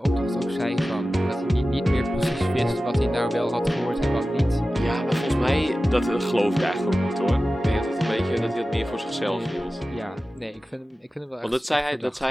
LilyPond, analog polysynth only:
\new Staff \with { instrumentName = "Analog polysynth" } { \time 4/4 \key ges \lydian \tempo 4 = 83 <ges bes des' f' aes'>4. <ges bes des' aes' f''>2~ <ges bes des' aes' f''>8 | <f bes des' ees' aes'>4. <f bes des' ees' aes'>2~ <f bes des' ees' aes'>8 | <ges bes des' f' aes'>4. <ges bes des' aes' f''>2~ <ges bes des' aes' f''>8 | <f bes des' ees' aes'>4. <f bes des' ees' aes'>2~ <f bes des' ees' aes'>8 | }